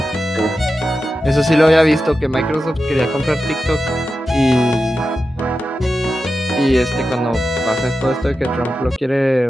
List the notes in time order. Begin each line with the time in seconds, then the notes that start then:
Already playing: D#3 F#3 B3 D#4 B4 D#5
0.05 davul high
0.13 F#2 B4 E5, davul high
0.27 davul high
0.36 D#3 F#3 B3 D#4, davul high
0.57 B1 D#5 F#5, davul low
0.66 C#5 E5
0.73 D#5
0.77 D#3 F#3 F#5
0.81 B3 D#4, davul high
0.93 davul high
1.00 D#3 F#3 B3 D#4, davul high
1.21 A1 E5, davul low
1.26 A5
1.35 davul high
1.44 E3 A3 C#4 E4, davul high
1.58 davul high
1.67 E2, davul high
1.88 E3 A3 C#4 E4, davul high
2.03 davul high
2.12 A1, davul low
2.33 E3 A3 C#4 E4, davul high
2.53 E3 A3 C#4 E4, davul high
2.64 davul high
2.74 E1 G#4, davul low
2.80 C#5
2.98 E3 G#3 B3 E4, davul high
3.10 davul high
3.19 B1 B4 D#5, davul high
3.27 C#5 E5
3.33 B4, davul high
3.39 E3 G#3 D#5, davul high
3.44 B3 E4
3.63 E1 B4 E5, davul low
3.85 E3 G#3 B3 E4, davul high
3.98 davul high
4.07 E3 G#3 B3 E4, davul high
4.26 E1 E5 G#5, davul low
4.51 E3 G#3 B3 E4, davul high
4.62 davul high
4.72 B1, davul high
4.85 davul high
4.96 E3 G#3 B3 E4, davul high
5.16 E1, davul low
5.37 E3 G#3 B3 E4, davul high
5.50 davul high
5.59 E3 G#3 B3 E4, davul high
5.78 B1 F#4 C#5, davul low
6.04 D#3 F#3 B3 D#4, davul high
6.15 davul high
6.24 F#2 B4 D#5, davul high
6.38 davul high
6.48 D#3 F#3 B3 D#4, davul high
6.69 B1 B4 D#5, davul low
6.92 D#3 F#3 B3 D#4, davul high
7.02 davul high
7.12 D#3 F#3 B3 D#4, davul high
7.33 E2 B4 E5, davul low
7.45 davul high
7.57 E3 G#3 B3 E4, davul high
7.67 davul high
7.77 B1, davul high
7.90 davul high
8.01 E3 G#3 B3 E4, davul high
8.12 davul high
8.22 E2, davul low
8.34 davul high
8.45 E3 G#3 B3 E4, davul high
8.55 davul high
8.64 E3 G#3 B3 E4, davul high
8.84 E2, davul low
8.91 C#5